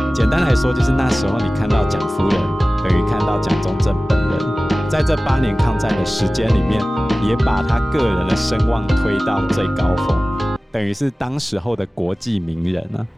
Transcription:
Already playing: C#2 C#3 F3 C4 D#4 C#6
0.20 C2 F3 C4 D#4 F6, kick, closed hi-hat
0.38 C4 G#4, closed hi-hat
0.50 C2 F3 C4 D#4 F6, kick, closed hi-hat
0.80 C#2 G#3 F4, kick, closed hi-hat
1.10 C#3 F3 C4 D#4 G#4, snare, closed hi-hat
1.28 closed hi-hat
1.40 G1 C4 G#4, closed hi-hat
1.70 F1 F3 G#3 D#4 G4 C5 D#6, kick, closed hi-hat
1.91 snare
2.00 C6, closed hi-hat
2.18 F1 C#4 A#4
2.30 G1 C6, snare, closed hi-hat
2.60 A#1 G#3 C4 D#4 G#4 D#6, kick, closed hi-hat
2.78 closed hi-hat
2.90 G#1 F3 G#3 D#4 G4, kick, closed hi-hat
3.20 G#1 C#4 A#4, closed hi-hat
3.49 G#1 F3 G#3 D#4 G4, snare, closed hi-hat
3.68 closed hi-hat
3.80 G1, kick, closed hi-hat
4.10 F1 F3 G#3 D#4 G4 C5 F6, kick, closed hi-hat
4.30 snare
4.40 D#6, closed hi-hat
4.57 F1 C#4 A#4
4.70 G1 C4 G#4 D#6, snare, closed hi-hat
4.99 G1 G#3 D#4 G4 G6, kick, closed hi-hat
5.17 C4 G#4, closed hi-hat
5.28 G#1 F3 G#3 D#4 G4, kick, closed hi-hat
5.59 G#1 C#4 A#4, kick, closed hi-hat
5.89 F3 G#3 D#4 G4 C5, snare, closed hi-hat
6.08 closed hi-hat
6.19 A#1 C4 G#4, closed hi-hat
6.48 C2 C3 A#3 D#4 G4 C5 C6, kick, closed hi-hat
6.70 snare
6.80 D#6, closed hi-hat
6.97 C2 C#4 A#4
7.09 A#1, snare, closed hi-hat
7.39 C#2 A#3 D#4 G4 F6, kick, closed hi-hat
7.57 closed hi-hat
7.69 C2 A#3 D#4 G4 D#6, kick, closed hi-hat
7.99 C2 C#4 A#4, closed hi-hat
8.29 C2 C3 A#3 D#4 G4, snare, closed hi-hat
8.48 closed hi-hat
8.59 A#1, kick, closed hi-hat
8.89 G#1 F3 C4 D#4 C5 F6, kick, closed hi-hat
9.19 D#6, closed hi-hat
9.37 G#1 C#4 A#4
9.49 G1 D#4 C5, snare, closed hi-hat
9.79 G1 F3 C4 D#4, kick, closed hi-hat
9.98 C#4 A#4 C6, closed hi-hat
10.09 G#1 G#2 F3 C4 D#4 C6, kick, closed hi-hat
10.40 G#1 C4 G#4, closed hi-hat

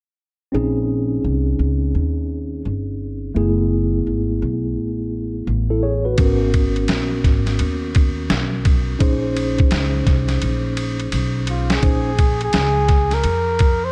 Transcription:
0.52 A#1 C4 C#4 D#4 G#4
1.24 C2
1.59 C#2
1.95 D#2
2.65 G1
3.35 F#1 A3 B3 E4 G#4
4.07 G#1
4.42 B1
4.77 A1
5.47 A1
5.70 E4 A4
5.83 G#4 C#5
6.05 F#4 B4
6.18 G#1 B3 C#4 F#4 A#4, kick, ride
6.54 kick, ride
6.76 ride
6.88 A#1, snare, hi-hat pedal, ride
7.24 G#1, kick, snare, ride
7.46 snare, ride
7.59 D#2, ride
7.95 kick, ride
8.30 B1, snare, hi-hat pedal, ride
8.65 kick, ride
8.99 A#1 C#4 D#4 G#4 C5, kick, ride
9.37 ride
9.58 kick, ride
9.71 C#2, snare, hi-hat pedal, ride
10.07 C2, kick, snare, ride
10.28 snare, ride
10.42 A#1, ride
10.77 ride
11.00 ride
11.12 B1, hi-hat pedal, ride
11.47 F4, ride
11.70 G#4, snare, ride
11.82 A#1 C#4 D#4 G#4 C5, kick, ride
12.19 kick, ride
12.41 G#4, ride
12.53 C#2, snare, hi-hat pedal, ride
12.88 kick, snare, ride
13.11 A#4, snare, ride
13.24 F2, ride
13.59 kick, ride
13.85 C5

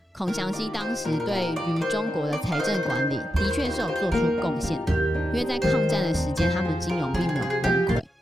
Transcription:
0.27 D#3 A#4
0.53 D#4 F4 G4 D5
0.74 D5
0.79 D#4 F4 G4 C5
1.05 A#2 A#4
1.12 A#4
1.20 A#4
1.28 D#4 F4 G4 A#4
1.35 A#4
1.42 A#4
1.56 D#4 F4 G4 D5
1.76 D5
1.81 D#3 C5
2.06 C4 D4 D#4
2.32 C4 D4 D#4 D5
2.52 F5
2.58 D#3 C5 D#5
2.67 C5
2.74 C5
2.83 C4 D#4 C5
2.90 C5
2.95 C5
3.10 C4 D4 D#4
3.34 D#2 D#3 C5
3.44 C5
3.51 C5
3.59 C5
3.64 D#4 F4 G4 C5
3.73 C5
3.80 C5
3.88 D#4 F4 G4 C5
3.96 C5
4.12 D#3 A#3 A#4
4.38 D#4 F4 G4
4.63 D#3 D#4 F4 G4
4.87 D#2 D#3 G4
5.14 C4 D4 D#4
5.40 C4 D4 D#4
5.62 D#3 C5
5.89 C4 D4 D#4
6.14 D#2 C4 D4 D#4
6.37 F2 F3 C5
6.65 F4 G4 G#4
6.89 F4 G4 G#4 A#4
7.14 C3 F3 G#4
7.21 G#4
7.29 G#4
7.36 G#4
7.41 F4 G4 G#4
7.50 G#4
7.64 F3 F4 G4 G#4
7.89 A#1 A#3 F4
7.96 F4

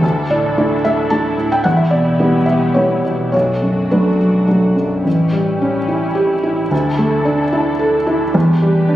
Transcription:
Already playing: A4
0.02 D2 D4 E4
0.30 A2 D5
0.57 A3 D4 E4
0.85 A3 E5
1.10 A3 D4 E4 A5
1.38 A2
1.52 G5
1.64 E1 E2 B3 G4 F#5
1.77 E5
1.91 B2 D5
2.19 G3 B3 E4
2.46 G3 E5
2.74 G3 B3 E4 C#5
3.05 B2
3.32 B1 A3 D4 F#4 C#5
3.62 F#2
3.91 F#3 A3 D4 B4
4.20 F#3
4.47 F#3 A3 D4
4.76 F#2
5.05 A1 C#4 E4 G4
5.32 G3
5.62 C#4
5.88 E4
6.15 G4
6.43 E4
6.71 D2 D4 A4
6.98 A3
7.25 D4
7.53 E4
7.79 A4
8.07 E4
8.34 E1 E2 G4 B4
8.62 G3
8.89 D4

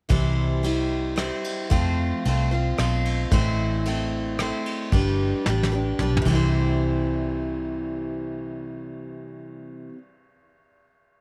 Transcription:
0.09 C2 C3 E3 G3 C4 E4 C5, kick, ride
0.63 G3 C4 E4 C5, ride
1.16 G3 C4 E4 C5, cross-stick, ride
1.44 ride
1.70 F2 F3 A3 C4 F4 C5, kick, ride
2.25 C2 A3 C4 F4 C5, ride
2.51 C4 F4 C5
2.78 B1 A3 C4 F4 C5, cross-stick, ride
3.05 ride
3.31 A1 A2 E3 A3 C4 E4 C5, kick, ride
3.85 A3 C4 E4, ride
3.90 C5
4.39 A3 C4 E4 C5, cross-stick, ride
4.66 ride
4.92 G1 G3 D4 G4 B4, kick, ride
5.46 A1 G3 D4 G4 B4, snare
5.63 snare
5.72 D4 G4 B4
5.99 B1 G3 D4 G4 B4, mid tom
6.17 mid tom
6.22 C3 E3
6.26 C2 G3, kick, ride
6.30 C4 E4
6.35 C5

